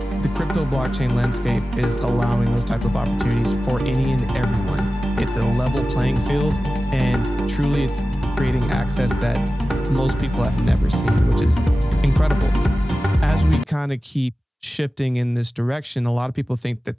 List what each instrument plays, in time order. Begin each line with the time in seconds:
Already playing: analog synth bass G1, string section D3 G3 A#3 F4, tine electric piano D4 F4 G4 A#4
0.01 closed hi-hat
0.11 synth pluck G3, shaker
0.26 closed hi-hat, shaker
0.35 tine electric piano D4 F4 G4 A#4, synth pluck F4, closed hi-hat, shaker
0.50 synth pluck G3, cross-stick
0.60 closed hi-hat, shaker
0.74 synth pluck D3, tine electric piano D4 F4 G4 A#4, closed hi-hat, shaker
0.85 synth pluck G3, cross-stick, closed hi-hat, shaker
0.99 shaker
1.09 synth pluck G3, tine electric piano D4 F4 G4 A#4, closed hi-hat, shaker
1.24 cross-stick, closed hi-hat, shaker
1.34 synth pluck F4, closed hi-hat, shaker
1.48 synth pluck G3, tine electric piano D4 F4 G4 A#4
1.59 shaker
1.73 synth pluck A#3, closed hi-hat, shaker
1.83 synth pluck D4, tine electric piano D4 F4 G4 A#4, cross-stick, shaker
1.98 closed hi-hat, shaker
2.08 synth pluck G3, tine electric piano D4 F4 G4 A#4, shaker
2.22 synth pluck G3, cross-stick, closed hi-hat, shaker
2.32 synth pluck G3, closed hi-hat, shaker
2.46 synth pluck G3, tine electric piano D4 F4 G4 A#4
2.57 closed hi-hat, shaker
2.71 synth pluck F4, closed hi-hat, shaker
2.81 analog synth bass G1, synth pluck G3, string section A5, closed hi-hat, shaker
2.96 shaker
3.06 synth pluck G3, tine electric piano D4 F4 G4 A#4, muted conga, shaker
3.20 cross-stick, closed hi-hat, low conga, shaker
3.31 synth pluck F4, closed hi-hat, shaker
3.45 synth pluck G3, tine electric piano D4 F4 G4 A#4, muted conga
3.56 shaker
3.69 synth pluck A#3, closed hi-hat, shaker
3.80 tine electric piano D4 F4 G4 A#4, synth pluck D4, muted conga, high conga, shaker
3.94 closed hi-hat
4.04 synth pluck G3, high conga, shaker
4.18 closed hi-hat, high conga, shaker
4.29 tine electric piano D4 F4 G4 A#4, synth pluck F4, closed hi-hat, muted conga, low conga, shaker
4.43 synth pluck G3, cross-stick
4.54 closed hi-hat, low conga, shaker
4.67 synth pluck D3, tine electric piano D4 F4 G4 A#4, closed hi-hat, muted conga, high conga, shaker
4.78 synth pluck G3, cross-stick, closed hi-hat, high conga, shaker
4.93 shaker
5.03 synth pluck G3, tine electric piano D4 F4 G4 A#4, muted conga, shaker
5.17 cross-stick, closed hi-hat, low conga, shaker
5.27 synth pluck F4, closed hi-hat, shaker
5.41 synth pluck G3, tine electric piano D4 F4 G4 A#4, muted conga, high conga
5.52 shaker
5.66 synth pluck A#3, closed hi-hat, high conga, shaker
5.77 synth pluck D4, tine electric piano D4 F4 G4 A#4, muted conga, high conga, shaker
5.91 closed hi-hat
6.01 synth pluck G3, high conga, shaker
6.16 closed hi-hat, low conga, shaker
6.26 tine electric piano D4 F4 G4 A#4, synth pluck F4, closed hi-hat, muted conga, shaker
6.41 synth pluck G3
6.50 closed hi-hat, low conga, shaker
6.65 synth pluck D3, tine electric piano D4 F4 G4 A#4, closed hi-hat, muted conga, shaker
6.75 synth pluck G3, closed hi-hat, riser, shaker
6.90 shaker
7.00 synth pluck G3, tine electric piano D4 F4 G4 A#4, muted conga, shaker
7.13 cross-stick, closed hi-hat, low conga, shaker
7.25 synth pluck F4, closed hi-hat, shaker
7.38 synth pluck G3, tine electric piano D4 F4 G4 A#4, muted conga
7.49 shaker
7.63 synth pluck A#3, closed hi-hat, shaker
7.73 tine electric piano D4 F4 G4 A#4, synth pluck D4, muted conga, high conga, shaker
7.88 closed hi-hat
7.98 synth pluck G3, high conga, shaker
8.12 closed hi-hat, high conga, shaker
8.23 tine electric piano D4 F4 G4 A#4, synth pluck F4, closed hi-hat, muted conga, low conga, shaker
8.37 synth pluck G3, cross-stick
8.47 closed hi-hat, low conga, shaker
8.61 synth pluck D3, tine electric piano D4 F4 G4 A#4, closed hi-hat, muted conga, high conga, shaker
8.72 synth pluck G3, cross-stick, closed hi-hat, high conga, shaker
8.87 shaker
8.96 synth pluck G3, tine electric piano D4 F4 G4 A#4, closed hi-hat, muted conga, shaker
9.10 cross-stick, closed hi-hat, low conga, shaker
9.21 synth pluck F4, closed hi-hat, shaker
9.35 synth pluck G3, tine electric piano D4 F4 G4 A#4, muted conga, high conga, shaker
9.46 closed hi-hat, shaker
9.60 synth pluck A#3, closed hi-hat, high conga, shaker
9.70 tine electric piano D4 F4 G4 A#4, synth pluck D4, cross-stick, muted conga, high conga, low conga, shaker
9.85 closed hi-hat, shaker
9.95 synth pluck D3, tine electric piano D4 F4 G4 A#4, high conga, shaker
10.09 cross-stick, closed hi-hat, low conga, shaker
10.19 synth pluck D3, closed hi-hat, muted conga, shaker
10.34 synth pluck G3, tine electric piano D4 F4 G4 A#4, shaker
10.44 closed hi-hat, low conga, shaker
10.58 synth pluck D4, closed hi-hat, muted conga, shaker
10.68 analog synth bass G1, string section D3 G3 A#3 F4, synth pluck G3, kick, closed hi-hat, impact, shaker
10.83 shaker
10.93 synth pluck F3, tine electric piano D4 F4 G4 A#4, open hi-hat, muted conga, low conga, shaker
11.07 analog synth bass G2, cross-stick, closed hi-hat, shaker
11.18 synth pluck F4, kick, closed hi-hat, shaker
11.32 synth pluck G3, tine electric piano D4 F4 G4 A#4, muted conga
11.42 analog synth bass D2, open hi-hat, shaker
11.57 synth pluck A#3, closed hi-hat, low conga, shaker
11.67 tine electric piano D4 F4 G4 A#4, synth pluck D4, kick, muted conga, high conga, shaker
11.81 analog synth bass G1, closed hi-hat, shaker
11.91 synth pluck F3, open hi-hat, high conga, low conga, shaker
12.05 closed hi-hat, high conga, shaker
12.16 tine electric piano D4 F4 G4 A#4, synth pluck F4, kick, closed hi-hat, muted conga, shaker
12.30 analog synth bass G1, synth pluck G3, cross-stick, shaker
12.41 open hi-hat, low conga, shaker
12.54 synth pluck A#3, tine electric piano D4 F4 G4 A#4, closed hi-hat, muted conga, high conga, shaker
12.65 analog synth bass G1, synth pluck G3, kick, cross-stick, closed hi-hat, high conga, shaker
12.80 shaker
12.89 synth pluck F3, tine electric piano D4 F4 G4 A#4, open hi-hat, muted conga, low conga, shaker
13.04 analog synth bass G2, cross-stick, closed hi-hat, shaker
13.14 synth pluck F4, kick, closed hi-hat, shaker
13.28 synth pluck G3, tine electric piano D4 F4 G4 A#4, muted conga, high conga
13.39 analog synth bass D2, open hi-hat, shaker
13.53 synth pluck A#3, closed hi-hat, high conga, low conga, shaker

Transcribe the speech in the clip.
The crypto blockchain landscape is allowing those type of opportunities for any and everyone. It's a level playing field and truly it's creating access that most people have never seen, which is incredible. As we kind of keep shifting in this direction, a lot of people think that